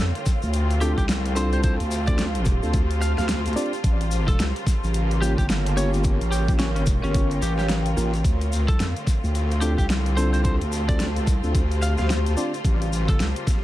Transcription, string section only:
Already playing: D3 A3 C4 F4
3.83 C#3 G3 A#3
8.24 D3 A3 C4 F4
12.65 C#3 G3 A#3

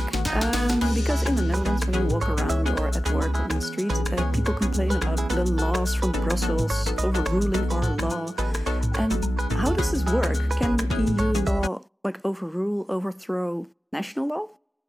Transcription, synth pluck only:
0.13 D#3 A3 B3 F#4
0.53 D#3 A3 B3 F#4
0.81 E3 B3 C#4 G#4
1.25 E3 B3 C#4 G#4
1.65 E3 B3 C#4 G#4
1.93 E3 B3 C#4 G#4
2.37 E3 B3 C#4 G#4
2.65 E3 B3 C#4 G#4
3.05 E3 B3 C#4 G#4
3.50 E3 B3 C#4 G#4
3.89 E3 B3 C#4 G#4
4.17 E3 B3 C#4 G#4
4.62 E3 B3 C#4 G#4
5.01 E3 B3 C#4 G#4
5.30 F#3 B3 D#4 A4
5.74 F#3 B3 D#4 A4
6.14 F#3 B3 D#4 A4
6.42 F#3 B3 D#4 A4
6.86 F#3 B3 D#4 A4
7.14 F#3 B3 D#4 A4
7.54 F#3 B3 D#4 A4
7.98 F#3 B3 D#4 A4
8.38 F#3 B3 D#4 A4
8.66 F#3 B3 D#4 A4
9.10 F#3 B3 D#4 A4
9.50 F#3 B3 D#4 A4
9.78 E3 B3 C#4 G#4
10.23 E3 B3 C#4 G#4
10.62 E3 B3 C#4 G#4
10.91 E3 B3 C#4 G#4
11.35 E3 B3 C#4 G#4
11.63 E3 B3 C#4 G#4

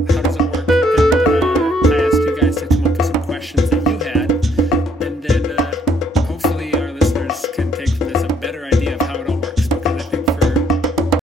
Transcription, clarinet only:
0.69 B4
0.83 A4
0.97 A4
1.11 B4
1.26 A4
1.41 F#4
1.56 E4
1.71 F#4
1.85 A4

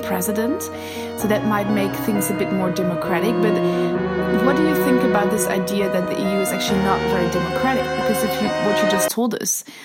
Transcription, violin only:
Already playing: D#5
0.27 D#5
0.74 F#5
1.20 G#5
1.69 F#5
2.15 F5
2.61 D#5
3.04 C#5
3.94 B4
5.79 D#5
6.23 F5
6.69 F#5

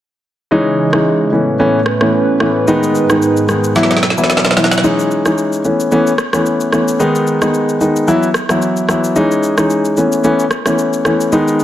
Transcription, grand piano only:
0.51 E3 G#3 C#4 D#4
0.93 E3 G#3 C#4 D#4
1.32 E3 A3 B3 C#4
1.59 E3 A3 B3 C#4
2.01 E3 A3 B3 C#4
2.40 E3 A3 B3 C#4
2.67 D#3 G#3 B3 D#4
3.09 D#3 G#3 B3 D#4
3.48 D#3 G#3 B3 D#4
3.75 E3 F#3 B3 E4
4.17 E3 F#3 B3 E4
4.57 E3 F#3 B3 E4
4.84 E3 G#3 C#4 D#4
5.25 E3 G#3 C#4 D#4
5.64 E3 A3 B3 C#4
5.91 E3 A3 B3 C#4
6.33 E3 A3 B3 C#4
6.72 E3 A3 B3 C#4
6.99 D#3 G#3 B3 D#4
7.42 D#3 G#3 B3 D#4
7.80 D#3 G#3 B3 D#4
8.08 E3 F#3 B3 E4
8.49 E3 F#3 B3 E4
8.89 E3 F#3 B3 E4
9.16 E3 G#3 C#4 D#4
9.58 E3 G#3 C#4 D#4
9.97 E3 A3 B3 C#4
10.24 E3 A3 B3 C#4
10.66 E3 A3 B3 C#4
11.05 E3 A3 B3 C#4
11.32 D#3 G#3 B3 D#4

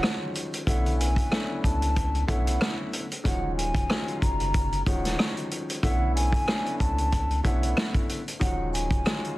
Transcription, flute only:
Already playing: F#5
0.68 F#5
0.98 G#5
1.63 A5
2.28 F#5
3.26 F#5
3.57 G#5
4.21 A#5
4.87 F#5
5.84 F#5
6.15 G#5
6.79 A5
7.45 F#5
8.41 F#5
8.73 G#5

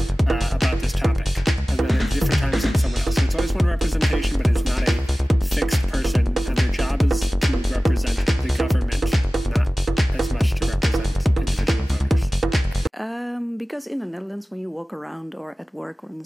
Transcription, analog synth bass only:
0.09 F#1
0.30 F#1
0.41 F#1
0.51 F#1
0.73 F#1
0.83 F#1
0.94 F#1
1.15 F#1
1.26 F#1
1.36 F#1
1.58 C#2
1.68 C#2
1.79 C#2
2.00 F#1
2.11 F#1
2.21 F#1
2.43 A1
2.53 A1
2.64 A1
2.85 F#1
2.96 F#1
3.07 F#1
3.28 F#1
3.39 F#1
3.49 F#1
3.70 F#1
3.81 F#1
3.92 F#1
4.13 F#1
4.24 F#1
4.34 F#1
4.56 F#1
4.66 F#1
4.77 F#1
4.98 C#2
5.09 C#2
5.19 C#2
5.41 F#1
5.51 F#1
5.62 F#1
5.83 F#1
5.94 F#1
6.04 F#1
6.26 F#1
6.36 F#1
6.47 F#1
6.68 F#1
6.79 F#1
6.90 F#1
7.11 F#1
7.21 F#1
7.32 F#1
7.53 F#1
7.64 F#1
7.75 F#1
7.96 F#1
8.07 F#1
8.17 F#1
8.39 C#2
8.49 C#2
8.60 C#2
8.81 F#1
8.92 F#1
9.02 F#1
9.24 F#1
9.34 F#1
9.45 F#1
9.66 F#1
9.77 F#1
9.87 F#1
10.09 F#1
10.19 F#1
10.30 F#1
10.51 F#1
10.62 F#1
10.73 F#1
10.94 F#1
11.04 F#1
11.15 F#1
11.36 F#1
11.47 F#1
11.58 F#1
11.79 C#2
11.90 C#2
12.00 C#2
12.22 F#1
12.32 F#1
12.43 F#1
12.64 F#1
12.75 F#1

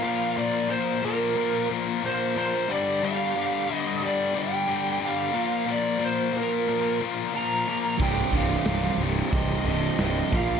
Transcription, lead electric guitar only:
0.03 F5
0.37 D5
0.70 C5
1.05 A#4
2.06 C5
2.38 C5
2.72 D5
3.05 F5
3.76 D#5
4.06 D5
4.39 G5
5.06 F5
5.71 D5
6.04 C5
6.37 A#4
7.36 A#5
8.02 G5
8.37 F5
9.34 D#5
9.67 D#5
10.03 D#5
10.37 F5

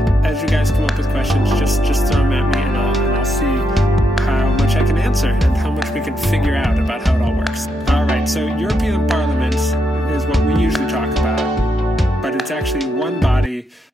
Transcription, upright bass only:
0.07 G1
0.48 G1
1.30 G1
2.12 G1
3.77 G1
4.59 G1
5.41 D2
6.23 G1
6.45 D2
6.64 D2
7.06 D2
7.88 D2
8.70 D2
10.34 D2
11.16 D2
11.57 A1
11.99 F#2
13.22 G1

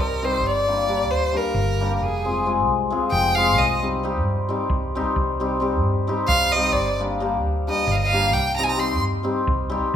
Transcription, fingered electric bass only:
Already playing: C2
0.43 G1
1.08 D2
1.54 G1
2.01 F1
2.65 C2
3.12 F1
3.58 C2
4.22 G2
4.70 C2
5.16 C2
5.82 G2
6.28 C2
6.76 G1
7.40 D2
7.87 G1
8.35 C2
9.00 G2
9.47 C2

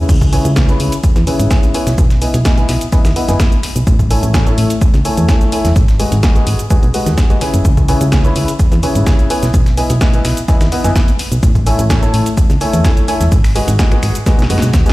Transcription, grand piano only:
Already playing: C#3 E4 B4 C#5 G#5
0.33 C#3 E4 B4 C#5 G#5
0.56 C#3 E4 B4 C#5 G#5
0.69 C#3 E4 B4 C#5 B5
1.27 C#3 E4 B4 C#5 G#5
1.51 C#3 E4 B4 C#5 G#5
1.74 B3 E4 B4 C#5 G#5
2.22 B3 E4 B4 D#5 G#5
2.45 B3 E4 B4 D#5 G#5
2.58 B3 E4 B4 D#5 G#5
2.92 B3 E4 B4 D#5 G#5
3.16 B3 E4 B4 D#5 F#5
3.29 B3 E4 B4 D#5 G#5
4.11 A3 E4 A4 C#5 G#5
4.34 A3 E4 A4 C#5 G#5
4.47 A3 E4 A4 C#5 A5
5.05 A3 E4 A4 C#5 G#5
5.29 A3 E4 A4 C#5 G#5
5.52 E4 A4 C#5 G#5
6.00 G#3 F#4 B4 D#5 G#5
6.23 G#3 F#4 B4 D#5 G#5
6.36 G#3 F#4 B4 D#5 G#5
6.70 G#3 F#4 B4 D#5 G#5
6.94 G#3 F#4 B4 D#5 F#5
7.30 G#3 F#4 B4 D#5 G#5
7.41 C#3 E4 B4 C#5 G#5
7.89 C#3 E4 B4 C#5 G#5
8.12 C#3 E4 B4 C#5 G#5
8.25 C#3 E4 B4 C#5 B5
8.83 C#3 E4 B4 C#5 G#5
9.07 C#3 E4 B4 C#5 G#5
9.30 B3 E4 B4 C#5 G#5
9.77 B3 E4 B4 D#5 G#5
10.01 B3 E4 B4 D#5 G#5
10.14 B3 E4 B4 D#5 G#5
10.48 B3 E4 B4 D#5 G#5
10.72 B3 E4 B4 D#5 F#5
10.84 B3 E4 B4 D#5 G#5
11.66 A3 E4 A4 C#5 G#5
11.90 A3 E4 A4 C#5 G#5
12.02 A3 E4 A4 C#5 A5
12.61 A3 E4 A4 C#5 G#5
12.85 A3 E4 A4 C#5 G#5
13.08 E4 A4 C#5 G#5
13.55 G#3 F#4 B4 D#5 G#5
13.79 G#3 F#4 B4 D#5 G#5
13.91 G#3 F#4 B4 D#5 G#5
14.26 G#3 F#4 B4 D#5 G#5
14.50 G#3 F#4 B4 D#5 F#5
14.86 G#3 F#4 B4 D#5 G#5

